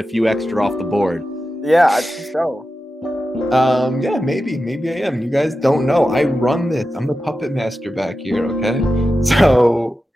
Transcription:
0.00 0.25 A#3 medium
0.00 0.26 F4 medium
0.00 0.27 G4 medium
0.00 0.27 A4 medium
0.00 0.28 C5 medium
0.29 0.60 A#3 medium
0.29 0.61 F4 medium
0.29 0.61 G4 medium
0.29 0.61 A4 medium
0.29 0.62 C5 medium
0.62 2.98 C4 medium
0.62 2.99 D#4 medium
0.62 3.00 F#4 medium
0.68 3.01 D5 medium
3.02 3.33 C4 medium
3.02 3.33 D#4 medium
3.02 3.34 F#4 medium
3.02 3.34 D5 medium
3.35 5.71 A#3 medium
3.35 5.72 D#4 medium
3.39 5.73 F4 medium
3.39 5.74 C5 medium
5.75 6.06 A#3 medium
5.75 6.06 D#4 medium
5.75 6.07 F4 medium
5.75 6.07 C5 medium
6.07 8.28 A#3 medium
6.07 8.28 D#4 medium
6.07 8.29 F4 medium
6.13 8.30 C5 medium
8.31 8.44 A#3 medium
8.31 8.45 D#4 medium
8.31 8.45 F4 medium
8.31 8.46 C5 medium
8.47 8.78 A#3 medium
8.47 8.79 D#4 medium
8.47 8.79 F4 medium
8.47 8.80 C5 medium
8.79 9.56 G1 medium
8.79 9.56 A#3 medium
8.79 9.56 F4 medium
8.83 9.56 A4 medium
8.83 9.56 C5 medium

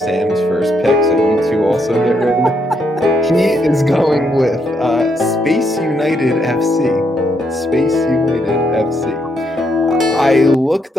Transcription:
0.00 0.80 F#2 medium
0.00 0.27 F#3 medium
0.00 0.83 A3 medium
0.00 0.60 D#4 medium
0.00 0.80 A4 medium
0.30 0.80 F#3 medium
0.62 0.80 D#4 medium
0.84 1.92 E2 medium
0.84 1.36 E3 medium
0.84 1.71 D4 medium
0.84 1.37 E4 medium
0.84 1.17 G#4 medium
1.18 1.90 A4 medium
1.37 1.92 E3 medium
1.37 1.89 E4 medium
1.73 1.90 D4 medium
1.92 2.47 B2 medium
1.92 2.99 F#3 medium
1.92 3.02 A3 medium
1.92 3.00 D#4 soft
1.92 2.26 A4 medium
2.27 3.02 F#4 medium
2.47 2.80 C#3 medium
2.80 3.01 D#3 medium
3.01 5.19 E2 medium
3.01 3.55 E3 medium
3.01 3.89 D4 medium
3.01 3.57 E4 medium
3.01 3.34 G#4 medium
3.34 4.11 A4 medium
3.56 4.65 E3 medium
3.56 4.99 E4 medium
3.91 5.19 D4 medium
4.11 4.66 B2 medium
4.11 5.19 G#4 medium
4.66 5.76 E3 medium
5.00 5.20 E4 medium
5.20 6.84 A2 medium
5.20 5.75 G4 medium
5.55 6.31 A4 medium
5.76 6.30 E3 medium
5.76 7.38 G4 medium
6.10 7.38 C#4 medium
6.30 7.93 E3 medium
6.30 7.38 B4 medium
6.84 7.17 G2 medium
7.17 7.39 F#2 medium
7.39 9.56 E2 medium
7.39 7.94 E4 medium
7.72 8.48 A4 medium
7.93 9.02 E3 medium
7.93 9.36 E4 medium
8.28 9.57 D4 medium
8.48 9.04 B2 medium
8.48 9.56 G#4 medium
9.02 10.12 E3 medium
9.36 9.58 E4 medium
9.57 10.54 E2 medium
9.57 10.13 E4 medium
9.91 10.00 F#4 medium
10.00 10.54 A4 soft
10.12 10.54 E3 medium
10.12 10.54 E4 medium
10.47 10.54 D4 medium

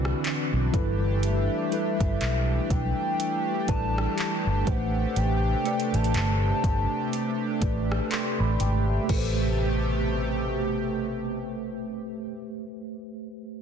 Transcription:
0.00 0.12 C2 loud
0.00 0.73 D3 medium
0.00 4.63 E3 medium
0.00 0.70 C4 medium
0.00 0.73 C4 medium
0.00 9.05 D4 medium
0.00 0.72 E4 medium
0.00 0.69 F#4 loud
0.00 0.74 F#4 medium
0.00 0.74 B4 medium
0.00 0.74 D5 medium
0.00 1.19 E5 medium
0.05 cross-stick loud
0.24 clap loud
0.24 closed hi-hat medium
0.53 0.69 B1 loud
0.72 1.48 G1 loud
0.72 1.55 G3 medium
0.72 9.06 A3 medium
0.72 1.55 E4 medium
0.72 9.06 G4 medium
0.72 1.56 A4 medium
0.72 1.56 B4 loud
0.72 kick loud
0.72 closed hi-hat medium
1.23 2.72 E5 loud
1.23 closed hi-hat medium
1.70 3.06 G3 medium
1.70 3.06 E4 medium
1.70 3.07 A4 medium
1.70 3.07 B4 medium
1.70 closed hi-hat soft
2.00 2.16 G1 medium
2.00 kick loud
2.00 closed hi-hat medium
2.21 2.58 B1 medium
2.21 clap loud
2.21 closed hi-hat medium
2.70 2.92 B1 medium
2.70 3.69 G5 loud
2.70 kick loud
2.70 closed hi-hat medium
3.20 closed hi-hat medium
3.67 4.06 A1 loud
3.67 4.66 G3 medium
3.67 4.67 E4 medium
3.67 4.67 A4 medium
3.67 5.12 B4 medium
3.67 4.68 D5 medium
3.67 4.70 A5 loud
3.67 kick medium
3.67 closed hi-hat medium
3.98 cross-stick loud
4.18 clap loud
4.18 closed hi-hat medium
4.47 4.62 G1 medium
4.66 5.04 A1 loud
4.66 9.06 C3 medium
4.66 5.48 A3 medium
4.66 5.49 G4 medium
4.66 5.49 B4 medium
4.66 5.50 C5 medium
4.66 5.19 F#5 loud
4.66 kick loud
4.66 closed hi-hat medium
5.16 5.53 A1 loud
5.16 5.96 G5 loud
5.16 closed hi-hat medium
5.64 6.99 A3 medium
5.64 7.00 G4 medium
5.64 8.10 A4 medium
5.64 7.00 B4 medium
5.64 7.01 D5 medium
5.64 closed hi-hat medium
5.80 closed hi-hat medium
5.94 6.16 A1 medium
5.94 7.91 A5 loud
5.94 closed hi-hat medium
6.04 closed hi-hat medium
6.14 6.52 G1 loud
6.14 clap loud
6.14 closed hi-hat medium
6.64 6.85 G1 loud
6.64 kick loud
6.64 closed hi-hat medium
7.13 closed hi-hat medium
7.61 7.99 A1 medium
7.61 8.60 A3 medium
7.61 8.61 G4 medium
7.61 8.61 B4 medium
7.61 8.62 D5 medium
7.61 kick medium
7.61 closed hi-hat medium
7.92 cross-stick loud
8.11 9.09 A4 medium
8.11 8.38 C6 medium
8.11 clap loud
8.11 closed hi-hat medium
8.40 8.55 A1 medium
8.40 8.60 B5 medium
8.60 8.97 G#1 loud
8.60 8.88 G5 medium
8.60 closed hi-hat medium
8.90 9.36 E5 medium
9.03 12.20 A3 medium
9.08 12.26 A1 loud
9.08 12.26 B2 medium
9.08 12.26 C3 medium
9.08 12.26 A3 medium
9.08 12.24 G4 medium
9.08 12.26 G4 loud
9.08 12.27 A4 medium
9.08 kick loud
9.08 crash medium
9.12 12.29 B4 medium
9.17 12.33 C5 medium

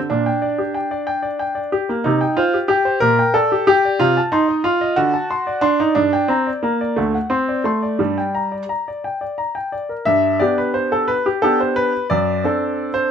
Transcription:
0.00 0.10 D3 soft
0.10 0.26 A#2 medium
0.10 1.69 D4 medium
0.26 0.44 G5 soft
0.42 0.60 D5 medium
0.58 0.76 G4 soft
0.74 0.92 G5 soft
0.91 1.09 D5 medium
1.07 1.25 G5 medium
1.23 1.41 D5 soft
1.39 1.57 G5 medium
1.55 1.73 D5 soft
1.72 1.90 G4 medium
1.89 2.06 A#3 soft
2.04 2.21 C3 medium
2.04 2.37 D#4 medium
2.21 2.38 G5 medium
2.37 2.56 F4 medium
2.37 2.55 C5 medium
2.54 2.67 G4 soft
2.68 2.98 G4 medium
2.68 2.87 G5 medium
2.85 3.02 C5 medium
3.00 3.18 A#2 medium
3.00 3.34 A#4 loud
3.19 3.36 G5 soft
3.34 3.67 A4 medium
3.34 3.52 D5 medium
3.52 3.66 G4 soft
3.67 4.00 G4 medium
3.67 3.85 G5 medium
3.85 4.01 D5 soft
3.99 4.16 C3 medium
3.99 4.19 F4 medium
4.17 4.34 A5 medium
4.32 4.61 D#4 medium
4.32 4.50 C6 medium
4.48 4.66 D#5 soft
4.64 4.97 F4 medium
4.64 4.82 C6 soft
4.81 4.97 D#5 medium
4.96 5.13 D3 medium
4.96 5.63 F#4 medium
5.14 5.31 A5 soft
5.31 5.48 C6 medium
5.47 5.64 D5 medium
5.61 5.79 D4 medium
5.61 5.80 C6 medium
5.80 5.97 D#4 medium
5.80 5.97 D5 soft
5.95 6.13 G2 medium
5.95 6.29 D4 medium
6.13 6.31 G5 medium
6.28 6.49 C4 medium
6.28 6.47 A#5 medium
6.47 6.64 D5 soft
6.63 6.97 A#3 medium
6.63 6.81 A#5 soft
6.81 6.97 D5 soft
6.96 7.14 D2 medium
6.96 7.17 A3 medium
7.14 7.32 F#5 soft
7.30 7.61 C4 medium
7.30 7.49 C6 soft
7.48 7.67 D5 soft
7.64 8.00 A3 medium
7.64 7.84 C6 soft
7.82 8.00 D5 soft
7.99 8.17 G2 medium
7.99 8.62 G3 medium
8.18 8.36 G5 soft
8.35 8.54 A#5 soft
8.52 8.71 D5 soft
8.69 8.88 A#5 soft
8.88 9.06 D5 soft
9.04 9.23 G5 soft
9.21 9.40 D5 soft
9.38 9.57 A#5 soft
9.55 9.74 G5 soft
9.72 9.91 D5 soft
9.89 10.07 A#4 soft
10.05 10.40 G2 medium
10.05 10.40 E5 medium
10.40 11.13 B3 soft
10.40 11.14 D4 soft
10.40 11.14 G4 soft
10.40 10.57 D5 medium
10.58 10.75 B4 medium
10.74 10.91 C5 medium
10.92 11.09 A4 medium
11.08 11.25 B4 medium
11.26 11.42 G4 medium
11.42 11.91 B3 soft
11.42 11.91 D4 soft
11.42 11.92 G4 medium
11.42 11.59 A4 medium
11.60 11.76 C5 medium
11.76 12.06 B4 medium
12.10 12.42 F#2 medium
12.10 12.89 D5 medium
12.44 13.10 C4 soft
12.44 13.10 D4 medium
12.44 13.10 A4 medium
12.94 13.10 C5 medium

